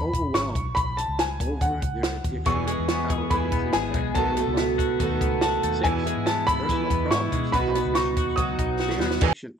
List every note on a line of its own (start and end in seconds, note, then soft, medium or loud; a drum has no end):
0.00 0.10 E2 medium
0.00 0.37 B5 medium
0.14 0.31 E1 medium
0.14 kick medium
0.14 closed hi-hat medium
0.34 0.52 G#1 medium
0.34 0.78 C#6 medium
0.34 snare loud
0.34 closed hi-hat medium
0.55 0.73 B1 medium
0.55 kick medium
0.55 closed hi-hat medium
0.75 1.04 B1 medium
0.75 0.95 B5 medium
0.75 kick medium
0.75 closed hi-hat medium
0.97 1.19 A5 medium
0.97 closed hi-hat medium
1.08 1.58 C#2 medium
1.19 1.63 G#5 medium
1.19 snare medium
1.19 closed hi-hat medium
1.40 kick medium
1.40 closed hi-hat medium
1.61 1.79 D#2 medium
1.61 2.21 F#5 medium
1.61 kick medium
1.61 closed hi-hat medium
1.82 2.19 C#2 medium
1.82 kick medium
1.82 closed hi-hat medium
2.03 snare loud
2.03 closed hi-hat medium
2.24 2.43 D#2 medium
2.24 kick medium
2.24 closed hi-hat medium
2.45 2.73 E1 medium
2.45 2.67 E2 medium
2.45 4.16 E2 medium
2.45 2.67 B2 medium
2.45 2.67 E3 medium
2.45 2.67 G#3 medium
2.45 2.66 B3 medium
2.45 2.66 G#4 medium
2.45 3.33 C#6 medium
2.45 kick medium
2.45 closed hi-hat medium
2.67 3.29 E3 soft
2.67 3.94 G#3 soft
2.67 3.31 G#3 soft
2.67 3.33 B3 soft
2.67 3.30 G#4 soft
2.67 closed hi-hat medium
2.78 3.28 E2 medium
2.88 3.52 B3 medium
2.88 snare medium
2.88 closed hi-hat medium
3.10 3.72 G#4 medium
3.10 kick medium
3.10 closed hi-hat medium
3.30 3.49 E2 medium
3.30 4.15 E3 medium
3.30 4.20 E3 medium
3.30 4.16 G#3 medium
3.30 4.17 B3 medium
3.30 3.74 B5 medium
3.30 kick medium
3.30 closed hi-hat medium
3.34 4.17 G#4 medium
3.52 3.70 E1 medium
3.52 4.40 B3 medium
3.52 kick medium
3.52 closed hi-hat medium
3.73 3.91 G#1 medium
3.73 4.20 G#4 medium
3.73 4.12 G#5 medium
3.73 snare loud
3.73 closed hi-hat medium
3.94 4.12 B1 medium
3.94 4.20 G#3 medium
3.94 kick medium
3.94 closed hi-hat medium
4.15 4.42 B1 medium
4.15 5.85 B2 medium
4.15 4.37 B2 medium
4.15 4.37 D#3 medium
4.15 4.37 A3 medium
4.15 4.37 B3 medium
4.15 4.36 F#4 medium
4.15 5.40 A5 medium
4.15 kick medium
4.15 closed hi-hat medium
4.37 5.62 A3 medium
4.37 5.00 A3 soft
4.37 5.02 B3 soft
4.37 5.00 F#4 soft
4.37 closed hi-hat medium
4.48 4.98 C#2 medium
4.57 5.21 B3 medium
4.57 snare medium
4.57 closed hi-hat medium
4.78 5.41 F#4 medium
4.78 kick medium
4.78 closed hi-hat medium
4.99 5.18 D#2 medium
4.99 5.88 D#3 medium
4.99 5.84 D#3 medium
4.99 5.85 A3 medium
4.99 5.85 B3 medium
4.99 kick medium
4.99 closed hi-hat medium
5.04 5.86 F#4 medium
5.21 5.57 C#2 medium
5.21 6.26 B3 medium
5.21 kick medium
5.21 closed hi-hat medium
5.41 5.89 F#4 medium
5.41 5.81 A5 medium
5.41 snare loud
5.41 closed hi-hat medium
5.63 5.81 D#2 medium
5.63 5.89 A3 medium
5.63 closed hi-hat medium
5.84 7.53 E2 medium
5.84 6.06 E2 medium
5.84 6.12 E2 medium
5.84 6.06 B2 medium
5.84 6.06 E3 medium
5.84 6.06 G#3 medium
5.84 6.05 B3 medium
5.84 6.04 E4 medium
5.84 6.28 G#5 medium
5.84 kick medium
5.84 closed hi-hat medium
6.05 6.67 E3 soft
6.05 7.31 G#3 medium
6.05 6.69 G#3 soft
6.05 6.71 B3 soft
6.05 6.69 E4 soft
6.05 closed hi-hat medium
6.16 6.67 G#2 medium
6.26 6.90 B3 medium
6.26 6.48 A5 medium
6.26 snare medium
6.26 closed hi-hat medium
6.47 7.10 E4 medium
6.47 7.07 B5 loud
6.47 kick medium
6.47 closed hi-hat medium
6.68 7.53 E3 soft
6.68 6.87 E3 loud
6.68 7.58 E3 medium
6.68 7.54 G#3 medium
6.68 7.54 B3 medium
6.68 kick medium
6.68 closed hi-hat medium
6.73 7.55 E4 medium
6.90 7.08 E2 medium
6.90 7.75 B3 medium
6.90 kick medium
6.90 closed hi-hat medium
7.11 7.29 G#2 medium
7.11 7.58 E4 medium
7.11 7.50 C#6 medium
7.11 snare loud
7.11 closed hi-hat medium
7.32 7.50 B2 medium
7.32 7.58 G#3 medium
7.32 kick medium
7.32 closed hi-hat medium
7.52 7.81 B1 medium
7.52 7.75 B2 medium
7.52 9.22 B2 medium
7.52 7.75 F#3 medium
7.52 7.75 B3 medium
7.52 7.74 D#4 medium
7.52 7.73 F#4 medium
7.52 7.96 B5 medium
7.52 kick medium
7.52 closed hi-hat medium
7.74 9.01 B3 medium
7.74 8.38 B3 soft
7.74 8.39 D#4 soft
7.74 8.38 F#4 soft
7.74 closed hi-hat medium
7.85 8.17 C#2 medium
7.95 8.59 D#4 medium
7.95 8.39 C#6 medium
7.95 snare medium
7.95 closed hi-hat medium
8.17 8.35 D#2 medium
8.17 8.79 F#4 medium
8.17 kick medium
8.17 closed hi-hat medium
8.36 8.56 C#2 medium
8.36 9.21 F#3 medium
8.36 9.27 F#3 medium
8.36 9.23 B3 medium
8.36 9.23 D#4 medium
8.36 8.96 D#6 medium
8.36 kick medium
8.36 closed hi-hat medium
8.41 9.23 F#4 medium
8.59 9.01 B1 medium
8.59 9.33 D#4 medium
8.59 kick medium
8.59 closed hi-hat medium
8.79 9.26 F#4 medium
8.79 snare soft
8.90 snare medium
9.00 9.19 D#2 medium
9.00 9.33 B3 medium
9.00 snare medium
9.11 snare medium
9.21 9.33 E2 medium
9.21 9.33 B2 medium
9.21 9.33 D#3 medium
9.21 9.33 G#3 loud
9.21 9.33 B3 medium
9.21 9.33 G#4 loud
9.21 kick loud
9.21 crash medium